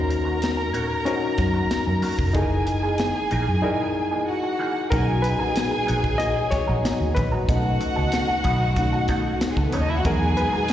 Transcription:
Already playing: D#2 C#4 D#4 F#4 A#4 A#5
0.09 muted clean electric guitar stroke, closed hi-hat
0.25 A#3 C#4 F#4 A#4
0.42 snare, closed hi-hat
0.57 muted clean electric guitar stroke
0.73 A#2 A#3 C#4 F#4 C#5, closed hi-hat
0.89 muted clean electric guitar stroke
1.05 A#3 C#4 D#4 F#4 A#4, closed hi-hat
1.38 F#2, muted clean electric guitar stroke, kick, snare, closed hi-hat
1.54 A#3 C#4 F#4 A#4
1.71 muted fingered electric bass stroke, snare, closed hi-hat
1.87 F#2, muted clean electric guitar stroke
2.02 A#3 C#4 F#4 A#4, open hi-hat
2.18 F1, muted clean electric guitar stroke, kick
2.33 F#1 E3 A#3 D#4 E4 G#4 A4 G#5, kick, closed hi-hat
2.42 A#4
2.50 muted clean electric guitar stroke
2.67 muted clean electric guitar stroke, closed hi-hat
2.83 E3 A#3 D#4 G#4
2.98 snare, closed hi-hat
3.15 muted clean electric guitar stroke
3.31 A#1 E3 A#3 D#4 A#4, closed hi-hat
3.47 F#2, muted clean electric guitar stroke
3.62 E3 A#3 D#4 E4 G#4 A#4
3.95 muted clean electric guitar stroke
4.11 E3 A#3 D#4 G#4
4.28 F#4 F#5
4.43 muted clean electric guitar stroke
4.59 E3 A#3 D#4 G#4
4.76 muted clean electric guitar stroke
4.90 B1 A#2 D#3 F#3 A#3 C#4 D#4 F#4 G#4 A#4 G#5, kick, closed hi-hat
5.07 muted clean electric guitar stroke
5.22 B4, muted clean electric guitar stroke, closed hi-hat
5.39 A#3 D#4 F#4 A#4, muted fingered electric bass stroke
5.56 snare, closed hi-hat
5.71 muted clean electric guitar stroke
5.87 A#1 A#3 D#4 F#4 C#5, closed hi-hat
6.03 muted clean electric guitar stroke, kick
6.18 A#3 D#4 F#4 A#4 D#5, closed hi-hat
6.51 C#5, muted clean electric guitar stroke, muted fingered electric bass stroke, kick, snare, closed hi-hat
6.67 A#1 A#3 D#4 F#4 A#4
6.83 A#3 D#4 F#4 A#4, snare, closed hi-hat
7.00 D#2
7.15 A#1 B4, muted clean electric guitar stroke, kick, closed hi-hat
7.32 A#3 D#4 F#4 A#4
7.48 B1 F#3 A3 B3 C#4 D#4 F#4 A4 F#5, kick, closed hi-hat
7.64 muted clean electric guitar stroke
7.80 muted clean electric guitar stroke, closed hi-hat
7.96 C#2 F#3 B3 D#4 A4
8.12 snare, closed hi-hat
8.28 muted clean electric guitar stroke, muted fingered electric bass stroke
8.44 B1 F#3 B3 D#4 B4, kick, closed hi-hat
8.61 muted clean electric guitar stroke
8.76 A3 C#4 D#4, kick, closed hi-hat
8.93 muted clean electric guitar stroke
9.08 F#3 B3 D#4 A4, kick, snare, closed hi-hat
9.25 muted clean electric guitar stroke
9.41 snare, closed hi-hat
9.49 G#3 G#4
9.57 C#2 A3 A4, muted clean electric guitar stroke, kick
9.65 B3 B4
9.72 D#2 F#3 B3 C#4 D#4 A4 C#5, closed hi-hat
9.82 D#4 D#5
9.89 E4 E5, muted clean electric guitar stroke
9.97 F#4 F#5
10.05 E2 A#2 F#3 G#3 D#4 F#4 G#4 A#4 G#5, kick, closed hi-hat
10.21 muted clean electric guitar stroke
10.37 B4, muted clean electric guitar stroke, closed hi-hat
10.53 G#3 D#4 F#4 A#4, muted fingered electric bass stroke
10.68 closed hi-hat

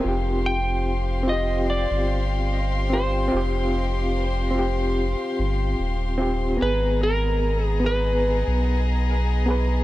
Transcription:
0.00 C4 F4 G4 C5 F5 C6
0.04 F1 G4
0.46 G5
1.23 C4
1.28 F4 D#5
1.32 G4
1.70 D5
1.91 G1
2.90 C4 F4 C5
2.95 G4
3.28 C4
3.32 F1 F4
3.37 G4
4.48 C4 A#4
4.55 F4
4.59 G4
5.39 G1
5.79 D#1
6.18 C4 F4
6.22 G4
6.57 B3
6.61 G#1 B3 G#4 B4 D#5 A#5
7.03 A#4
7.64 G#4
7.80 B3
7.84 G#4 B4
7.89 B4
8.47 B1
9.46 B3 G#4
9.50 B4

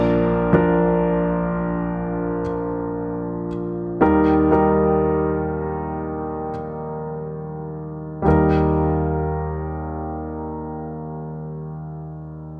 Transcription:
Already playing: A#1 A#2 F3 D4 A#4
0.53 F3 D4 A#4
4.01 D#2 D#3 G3 D#4 A#4
4.51 G3 D#4 A#4
8.22 D#2 G3 D#4
8.28 A#4

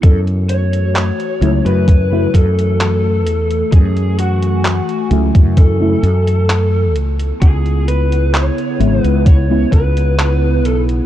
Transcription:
0.03 F#2 E3 A3 F#4 A4, kick, closed hi-hat
0.27 closed hi-hat
0.49 C#5, closed hi-hat
0.73 closed hi-hat
0.95 C#5, clap, closed hi-hat
1.20 closed hi-hat
1.41 C#2 C#3 F#3 A3 E4, closed hi-hat
1.65 F#2 B4, closed hi-hat
1.88 kick, closed hi-hat
2.11 C#3 F#3 A3 E4
2.34 F#2 A4, kick, closed hi-hat
2.59 closed hi-hat
2.81 clap, closed hi-hat
3.26 E2, closed hi-hat
3.51 closed hi-hat
3.72 F#2 G#4 G#5, kick, closed hi-hat
3.97 closed hi-hat
4.19 F#4, closed hi-hat
4.43 closed hi-hat
4.65 clap, closed hi-hat
4.89 closed hi-hat
5.10 C#2 C#3 F#3 A3 E4, closed hi-hat
5.35 F#2, kick, closed hi-hat
5.57 A4, kick, closed hi-hat
5.80 C#3 F#3 A3 E4
6.03 F#2, closed hi-hat
6.27 closed hi-hat
6.50 clap, closed hi-hat
6.95 C#2 C#3 B3 E4, closed hi-hat
7.20 closed hi-hat
7.42 C#2 G#4, kick, closed hi-hat
7.66 closed hi-hat
7.88 B4, closed hi-hat
8.12 closed hi-hat
8.34 C#5, clap, closed hi-hat
8.58 closed hi-hat
8.79 G#1 C#3 G#3 B3 E4, closed hi-hat
9.02 C#2 B4, closed hi-hat
9.26 C#5, kick, closed hi-hat
9.50 C#3 G#3 B3 E4
9.72 C#2 B4, kick, closed hi-hat
9.97 closed hi-hat
10.19 clap, closed hi-hat
10.64 B1 A4, closed hi-hat
10.89 closed hi-hat

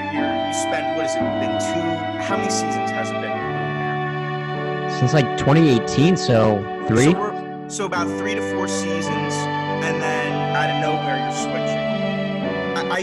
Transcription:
Already playing: G2 D4 A5
0.16 B3 D4 E4 G5
1.20 G#2 B3 D4 E4 F#5
2.27 A2 G3 C#4 G4 A4 E5
3.40 D2 F#4 D5
4.54 F#3 D4 A4
5.69 F#3 D4 A4
6.80 F#3 D4 A4
7.95 G2 G3 B4 D5
8.50 D4
9.05 D3 A4
9.09 B3
9.66 G3 B4
10.28 D3 E5 G5
10.83 D4 D5
11.37 D3 A3 E5
11.90 G3
12.42 F#2 F#3 B4 D5

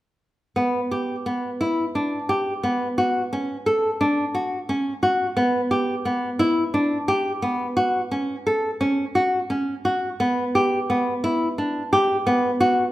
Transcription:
0.56 B3
0.91 G4
1.26 B3
1.61 E4
1.95 D4
2.29 G4
2.63 B3
2.98 F#4
3.33 C#4
3.66 A4
4.01 D4
4.35 F#4
4.69 C#4
5.03 F#4
5.37 B3
5.71 G4
6.05 B3
6.39 E4
6.74 D4
7.08 G4
7.42 B3
7.77 F#4
8.11 C#4
8.47 A4
8.81 C#4
9.15 F#4
9.50 C#4
9.85 F#4
10.20 B3
10.55 G4
10.90 B3
11.24 E4
11.58 D4
11.93 G4
12.27 B3
12.60 F#4

